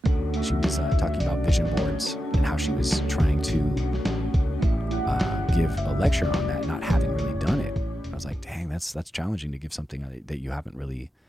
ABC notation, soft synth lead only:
X:1
M:4/4
L:1/16
Q:"Swing 16ths" 1/4=105
K:D
V:1 name="Soft synth lead"
z2 e6 d4 c2 A2- | A4 z12 | z2 f6 e3 d3 c2- | c12- c2 z2 |]